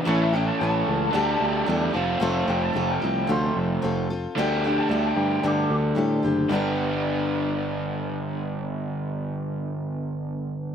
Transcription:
X:1
M:4/4
L:1/16
Q:1/4=112
K:G
V:1 name="Lead electric guitar"
A e g a a12 | z2 g a2 g3 c'2 z6 | z2 g a2 g3 d'2 z6 | z16 |
z16 |]
V:2 name="Steel-string acoustic guitar"
[A,,E,A,^CEA]2 [A,CEA]2 [A,CEA]4 [D,G,DGA]4 [G,DGA]2 [=C=FA]2 | [=F,A,C=FA]2 [CFA]2 [A,CFA]2 [CFA]2 [F,A,CFA]4 [A,CFA]2 [CFA]2 | [D,G,DGA]2 [DGA]2 [G,DGA]4 [D,G,DGA]4 [G,DGA]2 [DGA]2 | [G,,D,G,B,DB]16- |
[G,,D,G,B,DB]16 |]
V:3 name="Overdriven electric guitar"
[A,,E,A,^CA]8 [D,A,DG]6 [=F,,=C,=F,A,=C=F]2- | [=F,,C,=F,A,C=F]12- [F,,C,F,A,CF]2 z2 | [D,A,DG]16 | [G,,D,G,B,DG]16- |
[G,,D,G,B,DG]16 |]
V:4 name="Picked electric bass" clef=bass
A,,,4 A,,,2 ^C,,2 D,,2 D,,2 E,,2 =F,,,2 | =F,,,2 F,,,2 F,,,2 C,,2 D,,2 F,,,2 F,,,4 | D,,4 D,,2 G,,2 G,,2 D,,2 A,,2 F,,,2 | G,,,16- |
G,,,16 |]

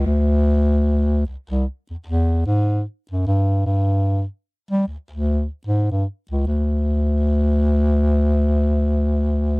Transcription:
X:1
M:4/4
L:1/16
Q:"Swing 16ths" 1/4=75
K:Gmix
V:1 name="Bass clarinet" clef=bass
D,,6 C,, C,, z E,, E,,2 ^G,,2 z ^F,, | G,,2 G,,3 z2 G, D,, D,,2 z ^G,, =G,, z ^C,, | D,,16 |]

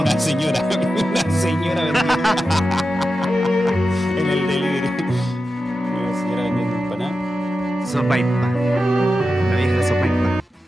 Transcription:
X:1
M:6/8
L:1/16
Q:3/8=47
K:Bm
V:1 name="Cello"
^D4 E2 E6 | C4 ^A2 F4 C2 | B,6 z6 | z6 d6 |]
V:2 name="Cello"
B,2 B,4 B,2 B,4 | ^A,2 A,6 A,4 | z2 D6 D4 | B,4 G2 F4 ^D2 |]
V:3 name="Cello" clef=bass
F,2 F,4 E,2 E,4 | F,2 F,6 F,4 | z2 F,6 F,4 | D, F, B, D B, F, D, F, B, D B, F, |]
V:4 name="Cello" clef=bass
A,,6 G,,6 | F,,6 F,,6 | B,,6 B,,6 | B,,6 F,,6 |]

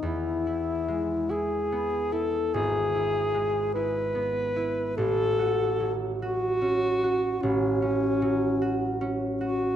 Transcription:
X:1
M:12/8
L:1/8
Q:3/8=49
K:E
V:1 name="Alto saxophone"
E3 G2 A G3 B3 | A2 z F3 C4 z F |]
V:2 name="Harp"
[E,,B,] E G, E B, E G,,, E G, E B, E | A,,, F F, F C F A,,, C F, F C F |]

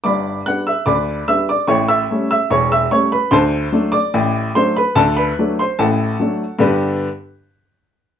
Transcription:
X:1
M:2/4
L:1/16
Q:1/4=73
K:G
V:1 name="Upright piano"
[dbd']2 [ff'] [ee'] [dbd']2 [ee'] [dd'] | [^c^c'] [ee']2 [ee'] [cc'] [ee'] [cc'] [Bb] | [cac']3 [dd']3 [cc'] [Bb] | [Aa] [Bb]2 [cc'] [Afa]4 |
[G,,D,B,DGBg]2 z6 |]
V:2 name="Upright piano" clef=bass
[G,,,G,,]2 [G,B,D]2 [D,,D,]2 [G,B,D]2 | [A,,,A,,]2 [G,A,^C]2 [E,,,E,,]2 [G,A,C]2 | [D,,D,]2 [F,A,D]2 [A,,,A,,]2 [F,A,D]2 | [D,,D,]2 [F,A,D]2 [A,,,A,,]2 [F,A,D]2 |
z8 |]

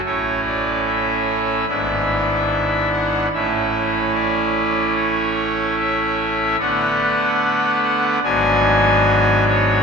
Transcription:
X:1
M:4/4
L:1/8
Q:1/4=73
K:A
V:1 name="Pipe organ"
c d e2 e3 f | e2 d2 c2 e2 | f3 f g3 c |]
V:2 name="Pipe organ"
[A,,,A,,A,CE]4 [G,,,G,,B,DE]4 | [A,,,A,,A,CE]8 | [D,A,B,D]4 [G,,,G,,F,B,D]4 |]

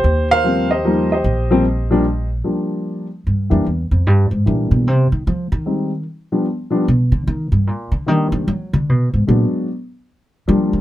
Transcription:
X:1
M:3/4
L:1/8
Q:"Swing" 1/4=150
K:Eb
V:1 name="Grand piano"
[Gc] [Bcf]2 [Gce]2 [Gce]- | [Gce]4- [Gce] z | z6 | z6 |
z6 | z6 | z6 | z6 |
z6 |]
V:2 name="Grand piano"
z2 [F,G,B,C] z [F,G,B,E] z | z [F,G,B,C] z [F,G,B,D] z2 | [F,G,B,D]3 z2 [_F,G,B,D] | z4 [=E,G,B,D]2 |
z4 [G,A,CE] z | z [F,G,=B,D] z [F,G,B,D] z2 | z4 [E,G,B,D]2 | z4 [_G,A,_CD]2 |
z4 [F,G,B,D]2 |]
V:3 name="Upright bass" clef=bass
E,,6 | B,,,6 | z4 G,, F,, | =E,, F,, G,, A,, B,, _C, |
C, E, F, E,3 | z4 =B,, D, | E, G,, B,, D, E, F, | _G, D, _C, A,, B,, z |
z4 G, F, |]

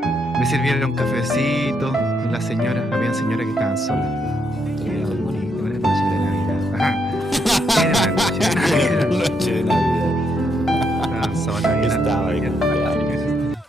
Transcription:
X:1
M:6/8
L:1/8
Q:3/8=62
K:G
V:1 name="Grand piano"
^g g2 c d2 | e2 d c2 e | f4- f z | a2 z g2 z |
e2 z d2 z | a2 z g2 z | e2 z d2 z |]
V:2 name="Felt piano" clef=bass
E,, B,, E, ^G, B, G, | A,, E, G, C E C | D,, A,, D, F, A, F, | [G,,,G,,] B, D B, G B, |
[F,,,F,,] F, A, F, D F, | [E,,,E,,] E, C E, E E, | [D,,,D,,] D, F, D, A, D, |]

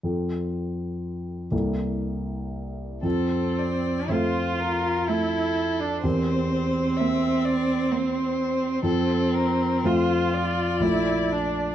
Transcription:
X:1
M:3/4
L:1/16
Q:1/4=62
K:F
V:1 name="Violin"
z12 | A2 d2 c2 B2 A4 | c4 e2 d2 c4 | A2 B2 c2 d6 |]
V:2 name="Grand piano"
[F,,CFA]6 [C,,B,EA]6 | [F,,CFA]4 [F,,CFA]8 | [E,,CGB]12 | [F,,CFA]4 [F,,CFA]4 [B,,,A,Fd]4 |]
V:3 name="Viola"
z12 | C4 F4 E3 D | C12 | C4 F4 E2 D2 |]
V:4 name="Cello"
z12 | z4 A,4 A,4 | z4 B,4 B,4 | z4 A,4 A,4 |]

